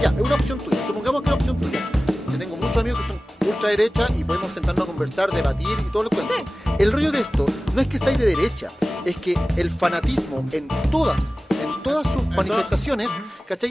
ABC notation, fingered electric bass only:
X:1
M:4/4
L:1/16
Q:"Swing 16ths" 1/4=89
K:Cmix
V:1 name="Fingered electric bass" clef=bass
C,,3 z4 E,, E,,2 z C,, z C, z =B,,, | C,,3 z4 E,, E,,2 z C,, z C, z =B,,, | C,,3 z4 E,, E,,2 z C,, z2 G,,,2 | C,,3 z4 E,, E,,2 z C,, z C, z =B,,, |
C,,3 z4 E,, E,,2 z C,, z4 |]